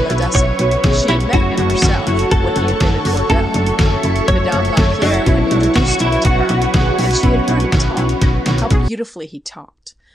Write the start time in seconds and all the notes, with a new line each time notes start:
Already playing: F#3 B3 C#4 A4 B4 C#5 E5 C#6
0.10 B1 E4, closed hi-hat
0.22 closed hi-hat
0.35 B1 F#4 C#5, kick, closed hi-hat
0.59 B1 F#4, closed hi-hat
0.71 closed hi-hat
0.84 B1 F#3 B3 C#4 G#4, kick, snare, closed hi-hat
1.08 B1 E4 F#4, closed hi-hat
1.20 closed hi-hat
1.33 F#1 F#3 A3 C#4 E4 F#4 A4 F#5, kick, closed hi-hat
1.58 F#1 D4, closed hi-hat
1.70 closed hi-hat
1.82 F#1 C#4, kick, snare, closed hi-hat
2.07 F#1 E4, closed hi-hat
2.19 closed hi-hat
2.31 F#1 F#4 A4, kick, closed hi-hat
2.56 F#1 F#4, closed hi-hat
2.68 closed hi-hat
2.80 F#1 A4, kick, snare, closed hi-hat
3.05 F#1 F#4, open hi-hat
3.17 closed hi-hat
3.30 F#1 F#3 A3 C#4 E4 F#4 A4 E5, kick, closed hi-hat
3.54 F#1 D4, closed hi-hat
3.67 closed hi-hat
3.79 F#1 C#4, kick, snare, closed hi-hat
4.03 F#1 E4, closed hi-hat
4.16 closed hi-hat
4.28 F#1 F#4 C#5, kick, closed hi-hat
4.52 F#1 F#4, closed hi-hat
4.65 closed hi-hat
4.77 F#1 A4, kick, snare, closed hi-hat
5.02 F#1 E4 F#4, open hi-hat
5.14 closed hi-hat
5.26 B1 F#3 B3 C#4 E4 F#4 B4 C#5 F#5, kick, closed hi-hat
5.51 B1 D4, closed hi-hat
5.63 closed hi-hat
5.75 B1 C#4 F#4, kick, snare, closed hi-hat
5.88 F#4
6.00 B1 E4, closed hi-hat
6.12 closed hi-hat
6.25 B1 F#4, kick, closed hi-hat
6.49 B1 F#4, closed hi-hat
6.62 closed hi-hat
6.74 B1 G#4, kick, snare, closed hi-hat
6.99 B1 F#4, open hi-hat
7.11 closed hi-hat
7.23 B1 F#3 B3 C#4 E4 F#4, kick, closed hi-hat
7.48 B1 D4, closed hi-hat
7.60 closed hi-hat
7.72 B1 C#4, kick, snare, closed hi-hat
7.97 B1 E4, closed hi-hat
8.09 closed hi-hat
8.22 B1 F#4, kick, snare, closed hi-hat
8.46 B1 F#4, snare, closed hi-hat
8.58 closed hi-hat
8.71 B1 G#4, kick, closed hi-hat